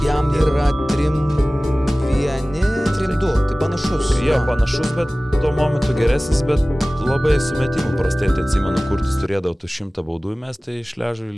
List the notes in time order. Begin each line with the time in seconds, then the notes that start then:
Already playing: E1 E3 D4 E4 G4 A4 B4 D5 E6
0.04 D4 E4 G4 A4
0.16 B1 E6, closed hi-hat
0.39 C2 C3 D4 E4 G4 C5 D6, kick, closed hi-hat
0.65 C2 D6, kick, closed hi-hat
0.78 D4 E4 G4 C5
0.89 C2, snare, clap, closed hi-hat
1.14 C2, closed hi-hat
1.28 snare
1.37 C2 D4 E4 G4 A4, kick, closed hi-hat
1.63 C2 D4 E4 G4 A4, closed hi-hat
1.88 C2, snare, clap, closed hi-hat
2.01 D4 E4 G4 C5
2.12 G1 G2 D4 F#4 G4 B4, kick, closed hi-hat
2.37 closed hi-hat
2.62 G1 F#6, kick, closed hi-hat
2.75 D4 F#4 G4 D5
2.86 G1 E6, snare, clap, closed hi-hat
3.11 G1, closed hi-hat
3.25 snare
3.35 G1 D4 F#4 G4 B4 D6, kick, closed hi-hat
3.60 G1 D4 F#4 G4 A4, closed hi-hat
3.84 G1 D6, snare, clap, closed hi-hat
3.99 D4 F#4 G4 A4
4.09 B1 B2 D4 F#4 A4 B4, kick, closed hi-hat
4.34 F#6, closed hi-hat
4.59 B1, kick, closed hi-hat
4.73 D4 F#4 A4 D5
4.83 B1, snare, clap, closed hi-hat
5.08 B1, closed hi-hat
5.32 B1 D4 F#4 A4 B4, kick, closed hi-hat
5.56 B1 D4 F#4 A4 D5, closed hi-hat
5.82 B1, snare, clap, closed hi-hat
5.95 D4 F#4 A4 B4
6.07 D#2, kick, closed hi-hat
6.31 E1 E3 D4 E4 G4 B4, kick, closed hi-hat
6.56 E1, kick, closed hi-hat
6.70 D4 E4 G4 A4
6.80 E1 D6, snare, clap, closed hi-hat
7.05 E1 F#6, closed hi-hat
7.29 E1 D4 E4 G4 B4 G6, kick, closed hi-hat
7.53 E1 D4 E4 G4 B4, closed hi-hat
7.78 E1, snare, clap, closed hi-hat
7.92 D4 E4 G4 B4
8.03 B1 G6, closed hi-hat
8.27 C2 C3 D4 E4 G4 C5 E6, kick, closed hi-hat
8.53 C2 E6, kick, closed hi-hat
8.66 D4 E4 G4 D5
8.76 C2, snare, clap, closed hi-hat
9.01 C2, closed hi-hat
9.16 snare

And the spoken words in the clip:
Jam šiek yra trim vieni, trim du, tai panašus. Jo, panašus, bet tuo momentu geresnis, bet labai su metimu prastai, tai atsimenu, kurtis turėdavo tu šimtą baudų, mes tai išležu ir